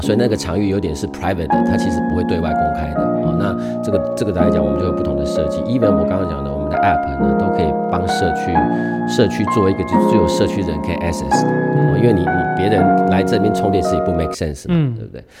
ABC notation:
X:1
M:6/8
L:1/8
Q:3/8=42
K:Db
V:1 name="Grand piano"
z3 a2 f | e2 d e2 d | e2 f3 g | a2 c' b3 |
a2 g f2 e |]
V:2 name="Grand piano" clef=bass
D,,3 [F,B,Dd]3 | B,,,3 [F,A,Dc]3 | D,,3 [F,A,EB]3 | B,,,3 [F,A,Dc]3 |
[_C,,E,G,D_c]3 [G,,D,G,DB]3 |]